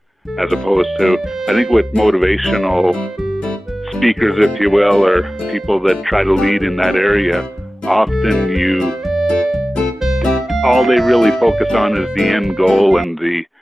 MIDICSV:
0, 0, Header, 1, 4, 480
1, 0, Start_track
1, 0, Key_signature, 0, "major"
1, 0, Tempo, 489396
1, 246, Time_signature, 2, 2, 24, 8
1, 8402, Tempo, 483481
1, 12844, End_track
2, 0, Start_track
2, 0, Title_t, "Clarinet"
2, 0, Program_c, 0, 71
2, 264, Note_on_c, 0, 69, 78
2, 483, Note_off_c, 0, 69, 0
2, 499, Note_on_c, 0, 72, 59
2, 719, Note_off_c, 0, 72, 0
2, 756, Note_on_c, 0, 74, 80
2, 1190, Note_off_c, 0, 74, 0
2, 1234, Note_on_c, 0, 72, 101
2, 1897, Note_off_c, 0, 72, 0
2, 2419, Note_on_c, 0, 74, 80
2, 2637, Note_on_c, 0, 72, 80
2, 2652, Note_off_c, 0, 74, 0
2, 3108, Note_off_c, 0, 72, 0
2, 3114, Note_on_c, 0, 67, 87
2, 3340, Note_off_c, 0, 67, 0
2, 3355, Note_on_c, 0, 69, 61
2, 3464, Note_off_c, 0, 69, 0
2, 3589, Note_on_c, 0, 71, 73
2, 3936, Note_off_c, 0, 71, 0
2, 4102, Note_on_c, 0, 69, 80
2, 4350, Note_on_c, 0, 72, 71
2, 4365, Note_off_c, 0, 69, 0
2, 4575, Note_on_c, 0, 74, 75
2, 4589, Note_off_c, 0, 72, 0
2, 5059, Note_on_c, 0, 72, 86
2, 5074, Note_off_c, 0, 74, 0
2, 5772, Note_off_c, 0, 72, 0
2, 5995, Note_on_c, 0, 67, 80
2, 6238, Note_on_c, 0, 71, 79
2, 6253, Note_off_c, 0, 67, 0
2, 6469, Note_off_c, 0, 71, 0
2, 6475, Note_on_c, 0, 69, 75
2, 6699, Note_on_c, 0, 72, 88
2, 6713, Note_off_c, 0, 69, 0
2, 7673, Note_off_c, 0, 72, 0
2, 7917, Note_on_c, 0, 69, 100
2, 8388, Note_on_c, 0, 72, 85
2, 8403, Note_off_c, 0, 69, 0
2, 8868, Note_on_c, 0, 74, 109
2, 8883, Note_off_c, 0, 72, 0
2, 9592, Note_off_c, 0, 74, 0
2, 9836, Note_on_c, 0, 72, 108
2, 10071, Note_on_c, 0, 76, 87
2, 10085, Note_off_c, 0, 72, 0
2, 10302, Note_off_c, 0, 76, 0
2, 10308, Note_on_c, 0, 77, 95
2, 10760, Note_off_c, 0, 77, 0
2, 10780, Note_on_c, 0, 76, 109
2, 11253, Note_on_c, 0, 74, 91
2, 11268, Note_off_c, 0, 76, 0
2, 11735, Note_on_c, 0, 72, 94
2, 11750, Note_off_c, 0, 74, 0
2, 11975, Note_off_c, 0, 72, 0
2, 11981, Note_on_c, 0, 71, 77
2, 12215, Note_on_c, 0, 72, 73
2, 12230, Note_off_c, 0, 71, 0
2, 12457, Note_off_c, 0, 72, 0
2, 12463, Note_on_c, 0, 76, 75
2, 12576, Note_off_c, 0, 76, 0
2, 12709, Note_on_c, 0, 77, 91
2, 12844, Note_off_c, 0, 77, 0
2, 12844, End_track
3, 0, Start_track
3, 0, Title_t, "Steel-string acoustic guitar"
3, 0, Program_c, 1, 25
3, 491, Note_on_c, 1, 55, 58
3, 498, Note_on_c, 1, 60, 52
3, 502, Note_on_c, 1, 64, 58
3, 600, Note_off_c, 1, 55, 0
3, 603, Note_off_c, 1, 60, 0
3, 605, Note_off_c, 1, 64, 0
3, 969, Note_on_c, 1, 55, 58
3, 978, Note_on_c, 1, 60, 51
3, 984, Note_on_c, 1, 64, 50
3, 1079, Note_off_c, 1, 55, 0
3, 1083, Note_off_c, 1, 60, 0
3, 1086, Note_off_c, 1, 64, 0
3, 1442, Note_on_c, 1, 57, 59
3, 1446, Note_on_c, 1, 60, 63
3, 1457, Note_on_c, 1, 65, 70
3, 1552, Note_off_c, 1, 57, 0
3, 1554, Note_off_c, 1, 60, 0
3, 1560, Note_off_c, 1, 65, 0
3, 1917, Note_on_c, 1, 57, 66
3, 1926, Note_on_c, 1, 60, 59
3, 1935, Note_on_c, 1, 65, 79
3, 2027, Note_off_c, 1, 57, 0
3, 2032, Note_off_c, 1, 60, 0
3, 2034, Note_off_c, 1, 65, 0
3, 2395, Note_on_c, 1, 55, 61
3, 2406, Note_on_c, 1, 60, 56
3, 2413, Note_on_c, 1, 64, 72
3, 2504, Note_off_c, 1, 55, 0
3, 2510, Note_off_c, 1, 60, 0
3, 2513, Note_off_c, 1, 64, 0
3, 2870, Note_on_c, 1, 55, 56
3, 2878, Note_on_c, 1, 60, 47
3, 2884, Note_on_c, 1, 64, 59
3, 2982, Note_off_c, 1, 55, 0
3, 2986, Note_off_c, 1, 60, 0
3, 2989, Note_off_c, 1, 64, 0
3, 3355, Note_on_c, 1, 55, 58
3, 3361, Note_on_c, 1, 60, 56
3, 3368, Note_on_c, 1, 64, 69
3, 3465, Note_off_c, 1, 55, 0
3, 3468, Note_off_c, 1, 60, 0
3, 3472, Note_off_c, 1, 64, 0
3, 3847, Note_on_c, 1, 55, 48
3, 3854, Note_on_c, 1, 59, 43
3, 3862, Note_on_c, 1, 62, 58
3, 3956, Note_off_c, 1, 55, 0
3, 3960, Note_off_c, 1, 59, 0
3, 3964, Note_off_c, 1, 62, 0
3, 4333, Note_on_c, 1, 57, 57
3, 4342, Note_on_c, 1, 60, 60
3, 4351, Note_on_c, 1, 65, 66
3, 4443, Note_off_c, 1, 57, 0
3, 4447, Note_off_c, 1, 60, 0
3, 4452, Note_off_c, 1, 65, 0
3, 4813, Note_on_c, 1, 57, 53
3, 4818, Note_on_c, 1, 60, 51
3, 4833, Note_on_c, 1, 65, 62
3, 4922, Note_off_c, 1, 57, 0
3, 4925, Note_off_c, 1, 60, 0
3, 4932, Note_off_c, 1, 65, 0
3, 5287, Note_on_c, 1, 57, 58
3, 5300, Note_on_c, 1, 62, 51
3, 5305, Note_on_c, 1, 65, 70
3, 5398, Note_off_c, 1, 57, 0
3, 5404, Note_off_c, 1, 62, 0
3, 5407, Note_off_c, 1, 65, 0
3, 5766, Note_on_c, 1, 57, 62
3, 5772, Note_on_c, 1, 62, 60
3, 5779, Note_on_c, 1, 65, 69
3, 5874, Note_off_c, 1, 57, 0
3, 5877, Note_off_c, 1, 62, 0
3, 5880, Note_off_c, 1, 65, 0
3, 6242, Note_on_c, 1, 60, 57
3, 6250, Note_on_c, 1, 62, 51
3, 6258, Note_on_c, 1, 67, 74
3, 6349, Note_off_c, 1, 60, 0
3, 6353, Note_off_c, 1, 62, 0
3, 6358, Note_off_c, 1, 67, 0
3, 6702, Note_on_c, 1, 59, 63
3, 6712, Note_on_c, 1, 62, 52
3, 6719, Note_on_c, 1, 67, 54
3, 6818, Note_off_c, 1, 59, 0
3, 6823, Note_off_c, 1, 62, 0
3, 6827, Note_off_c, 1, 67, 0
3, 7182, Note_on_c, 1, 60, 58
3, 7194, Note_on_c, 1, 64, 53
3, 7203, Note_on_c, 1, 67, 60
3, 7299, Note_off_c, 1, 60, 0
3, 7304, Note_off_c, 1, 64, 0
3, 7309, Note_off_c, 1, 67, 0
3, 7672, Note_on_c, 1, 60, 58
3, 7681, Note_on_c, 1, 64, 53
3, 7685, Note_on_c, 1, 67, 70
3, 7786, Note_off_c, 1, 60, 0
3, 7791, Note_off_c, 1, 64, 0
3, 7793, Note_off_c, 1, 67, 0
3, 8147, Note_on_c, 1, 60, 71
3, 8154, Note_on_c, 1, 64, 63
3, 8161, Note_on_c, 1, 67, 67
3, 8263, Note_off_c, 1, 60, 0
3, 8267, Note_off_c, 1, 64, 0
3, 8270, Note_off_c, 1, 67, 0
3, 8634, Note_on_c, 1, 60, 57
3, 8644, Note_on_c, 1, 64, 63
3, 8651, Note_on_c, 1, 67, 67
3, 8748, Note_off_c, 1, 60, 0
3, 8753, Note_off_c, 1, 64, 0
3, 8756, Note_off_c, 1, 67, 0
3, 9121, Note_on_c, 1, 60, 65
3, 9127, Note_on_c, 1, 65, 69
3, 9133, Note_on_c, 1, 69, 79
3, 9230, Note_off_c, 1, 60, 0
3, 9233, Note_off_c, 1, 65, 0
3, 9236, Note_off_c, 1, 69, 0
3, 9584, Note_on_c, 1, 60, 69
3, 9593, Note_on_c, 1, 65, 70
3, 9598, Note_on_c, 1, 69, 78
3, 9699, Note_off_c, 1, 60, 0
3, 9703, Note_off_c, 1, 65, 0
3, 9706, Note_off_c, 1, 69, 0
3, 10067, Note_on_c, 1, 60, 82
3, 10073, Note_on_c, 1, 64, 66
3, 10080, Note_on_c, 1, 67, 76
3, 10180, Note_off_c, 1, 60, 0
3, 10182, Note_off_c, 1, 64, 0
3, 10186, Note_off_c, 1, 67, 0
3, 10546, Note_on_c, 1, 60, 64
3, 10554, Note_on_c, 1, 64, 60
3, 10566, Note_on_c, 1, 67, 70
3, 10660, Note_off_c, 1, 60, 0
3, 10664, Note_off_c, 1, 64, 0
3, 10670, Note_off_c, 1, 67, 0
3, 11031, Note_on_c, 1, 60, 68
3, 11037, Note_on_c, 1, 64, 59
3, 11050, Note_on_c, 1, 67, 73
3, 11144, Note_off_c, 1, 60, 0
3, 11147, Note_off_c, 1, 64, 0
3, 11153, Note_off_c, 1, 67, 0
3, 11508, Note_on_c, 1, 59, 57
3, 11514, Note_on_c, 1, 62, 52
3, 11522, Note_on_c, 1, 67, 65
3, 11624, Note_off_c, 1, 59, 0
3, 11627, Note_off_c, 1, 62, 0
3, 11631, Note_off_c, 1, 67, 0
3, 11994, Note_on_c, 1, 57, 76
3, 12001, Note_on_c, 1, 60, 58
3, 12007, Note_on_c, 1, 65, 71
3, 12109, Note_off_c, 1, 57, 0
3, 12112, Note_off_c, 1, 60, 0
3, 12115, Note_off_c, 1, 65, 0
3, 12479, Note_on_c, 1, 57, 64
3, 12485, Note_on_c, 1, 60, 56
3, 12495, Note_on_c, 1, 65, 63
3, 12591, Note_off_c, 1, 57, 0
3, 12594, Note_off_c, 1, 60, 0
3, 12599, Note_off_c, 1, 65, 0
3, 12844, End_track
4, 0, Start_track
4, 0, Title_t, "Upright bass"
4, 0, Program_c, 2, 32
4, 247, Note_on_c, 2, 36, 57
4, 562, Note_off_c, 2, 36, 0
4, 736, Note_on_c, 2, 40, 70
4, 1046, Note_off_c, 2, 40, 0
4, 1214, Note_on_c, 2, 41, 69
4, 1521, Note_off_c, 2, 41, 0
4, 1690, Note_on_c, 2, 37, 69
4, 1998, Note_off_c, 2, 37, 0
4, 2174, Note_on_c, 2, 36, 78
4, 2480, Note_off_c, 2, 36, 0
4, 2645, Note_on_c, 2, 43, 65
4, 2954, Note_off_c, 2, 43, 0
4, 3127, Note_on_c, 2, 31, 79
4, 3438, Note_off_c, 2, 31, 0
4, 3610, Note_on_c, 2, 31, 73
4, 3925, Note_off_c, 2, 31, 0
4, 4090, Note_on_c, 2, 29, 72
4, 4406, Note_off_c, 2, 29, 0
4, 4574, Note_on_c, 2, 37, 69
4, 4886, Note_off_c, 2, 37, 0
4, 5049, Note_on_c, 2, 38, 62
4, 5361, Note_off_c, 2, 38, 0
4, 5528, Note_on_c, 2, 33, 63
4, 5837, Note_off_c, 2, 33, 0
4, 5997, Note_on_c, 2, 31, 72
4, 6309, Note_off_c, 2, 31, 0
4, 6474, Note_on_c, 2, 31, 73
4, 6786, Note_off_c, 2, 31, 0
4, 6952, Note_on_c, 2, 36, 69
4, 7267, Note_off_c, 2, 36, 0
4, 7431, Note_on_c, 2, 43, 64
4, 7748, Note_off_c, 2, 43, 0
4, 7913, Note_on_c, 2, 36, 77
4, 8228, Note_off_c, 2, 36, 0
4, 8392, Note_on_c, 2, 40, 81
4, 8709, Note_off_c, 2, 40, 0
4, 8879, Note_on_c, 2, 41, 81
4, 9191, Note_off_c, 2, 41, 0
4, 9365, Note_on_c, 2, 36, 80
4, 9673, Note_off_c, 2, 36, 0
4, 9842, Note_on_c, 2, 36, 84
4, 10152, Note_off_c, 2, 36, 0
4, 10320, Note_on_c, 2, 38, 89
4, 10632, Note_off_c, 2, 38, 0
4, 10803, Note_on_c, 2, 31, 82
4, 11115, Note_off_c, 2, 31, 0
4, 11285, Note_on_c, 2, 31, 72
4, 11598, Note_off_c, 2, 31, 0
4, 11766, Note_on_c, 2, 29, 79
4, 12080, Note_off_c, 2, 29, 0
4, 12244, Note_on_c, 2, 33, 77
4, 12556, Note_off_c, 2, 33, 0
4, 12712, Note_on_c, 2, 38, 70
4, 12844, Note_off_c, 2, 38, 0
4, 12844, End_track
0, 0, End_of_file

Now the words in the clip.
as opposed to, I think with motivational speakers, if you will, or people that try to lead in that area, often you all they really focus on is the end goal and the